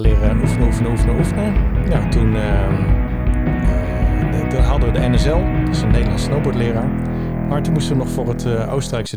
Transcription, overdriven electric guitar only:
X:1
M:4/4
L:1/8
Q:1/4=159
K:E
V:1 name="Overdriven electric guitar"
A, B, A E A E B, A | E, B, G E G E B, B,, | B,, B, F D F D B, F | B,, B, F D F D B, [E,G,B,E]- |
[E,G,B,E]8- | [E,G,B,E]8 |]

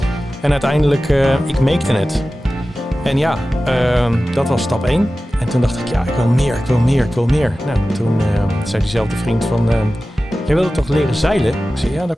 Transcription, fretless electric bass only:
X:1
M:4/4
L:1/16
Q:"Swing 16ths" 1/4=99
K:Eblyd
V:1 name="Fretless electric bass" clef=bass
B,,,3 z2 E,2 B,,, E,, E, z E,, G,, E,2 z | B,,,2 z D,,2 B,, B,,,3 D,, z F,,4- F,,- | F,,3 z2 B,,2 F,, B,,, B,, z B,,, D,, B,,,2 z | E,,2 z G,,2 E, E,,3 G,, z B,,,4- B,,,- |
B,,,3 z2 E,2 B,,, E,, E, z E,, G,, C,,2 z |]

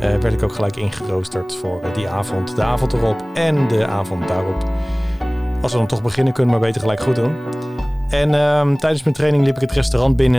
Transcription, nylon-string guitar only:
X:1
M:4/4
L:1/16
Q:"Swing 16ths" 1/4=93
K:F#m
V:1 name="Nylon-string guitar"
F3 D z2 F z F2 D3 z3 | a3 f z2 a z a2 e6 | f3 d z2 f z f2 d3 z3 | a3 f z2 a z a2 e6 |]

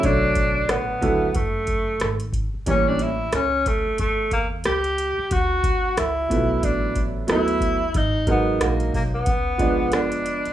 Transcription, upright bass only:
X:1
M:4/4
L:1/16
Q:"Swing 16ths" 1/4=91
K:Bm
V:1 name="Upright bass" clef=bass
B,,,4 A,,,2 C,,2 F,,,4 ^G,,,3 z | A,,,4 C,,3 z E,,4 C,,3 z | D,,4 C,,2 B,,,2 A,,,4 D,,4 | ^G,,,4 ^A,,,2 B,,,2 C,,4 ^E,,,3 z |]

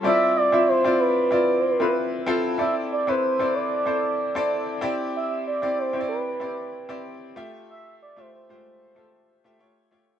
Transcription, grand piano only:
X:1
M:4/4
L:1/16
Q:"Swing 16ths" 1/4=94
K:Ddor
V:1 name="Grand piano"
[CEFd]3 [CEFe]2 [CEFd]3 [CEFd]3 [CEFB]3 [CEFA]2 | [CEAd]3 [CEAB]2 [CEAd]3 [CEAc]3 [CEAd]3 [CEGd]2- | [CEGd]3 [CEGd]2 [CEG^cd]3 [=CEGd]3 [CEGd]3 [A,FGe]2- | [A,FGe]3 [A,FGe]2 [^G,A,F=Gc]3 [A,FGA]3 [A,FGe] [A,^EG^c]2 [A,EGc]2 |]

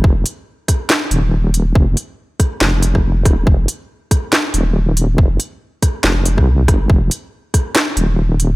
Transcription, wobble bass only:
X:1
M:4/4
L:1/16
Q:"Swing 16ths" 1/4=140
K:Ebmix
V:1 name="Wobble bass" clef=bass
F,,,2 z8 E,,,6 | F,,,2 z6 F,,,6 E,,,2 | F,,,2 z8 E,,,6 | F,,,2 z6 F,,,3 C,,3 G,,,2 |
F,,,2 z8 E,,,6 |]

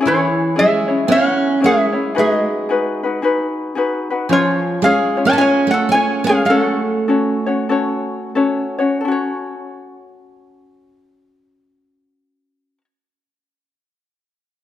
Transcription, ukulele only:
X:1
M:4/4
L:1/8
Q:"Swing" 1/4=104
K:F#m
V:1 name="Ukulele"
[CEGc]2 [CEGc] [CEc] [CEGc]2 [CEGc] [CEc] | [^DFGB]2 [DFGB] [DFB] [DFGB]2 [DFGB] [DFB] | [C^EGc]2 [CEGc] [CEc] [CEGc]2 [CEGc] [CEc] | [CFAc]2 [CFAc] [CFc] [CFAc]2 [CFAc] [CFc] |
[CFAc]8- | [CFAc]8 |]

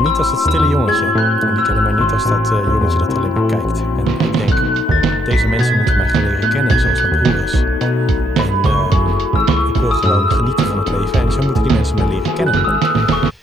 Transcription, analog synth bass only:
X:1
M:4/4
L:1/16
Q:1/4=108
K:Alyd
V:1 name="Analog synth bass" clef=bass
A,,,3 D,, E,,2 G,,2 A,,2 A,,2 A,,,2 G,,,2 | A,,,3 =C,, E,,2 C,,2 A,,2 A,,,2 B,,,2 A,,,2 | B,,,3 D,, F,,,2 B,,,2 B,,2 B,,,2 C,,2 A,,,2 | B,,,3 D,, F,,,2 B,,,2 B,,2 B,,,4 C,,2 |
F,,,3 A,,, C,,2 A,,,2 F,,2 F,,,2 G,,,2 E,,,2 | F,,,3 A,,, C,,2 A,,,2 z F,, F,,, G,,, z A,,, E,,, F,,, |]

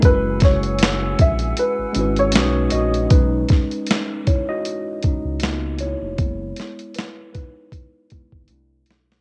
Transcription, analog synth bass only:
X:1
M:4/4
L:1/16
Q:"Swing 16ths" 1/4=78
K:B
V:1 name="Analog synth bass" clef=bass
F,,,6 A,,,2 z G,,, G,,,2 B,,,2 A,,,2 | B,,,2 z8 z C,, C,,3 ^E,,, | F,,,2 z8 z G,,, =C,,2 B,,,2 |]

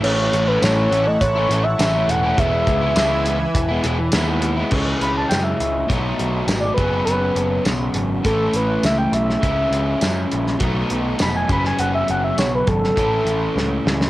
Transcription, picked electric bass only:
X:1
M:4/4
L:1/8
Q:1/4=102
K:Alyd
V:1 name="Picked electric bass" clef=bass
A,,, A,,, A,,, A,,, A,,, A,,, A,,, E,,, | E,,, C,, C,,2 E,,, E,,, D,,2 | C,, C,, F,, C,, B,,, B,,, G,,, F,,, | F,,, F,,, B,,, G,,, A,,, A,,, C,, B,,, |
C,, C,, F,, ^A,,, B,,, B,,, =F,,, ^F,,, | F,,, F,,, B,,, G,,, A,,, A,,, C,, C,, |]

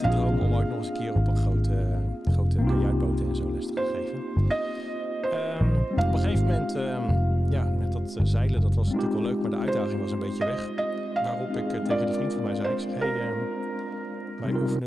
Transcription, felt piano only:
X:1
M:4/4
L:1/8
Q:"Swing 16ths" 1/4=81
K:Fdor
V:1 name="Felt piano"
f6 z2 | z2 c2 e2 c2 | f6 z2 | z2 c2 e e f2 |
d2 c B4 z |]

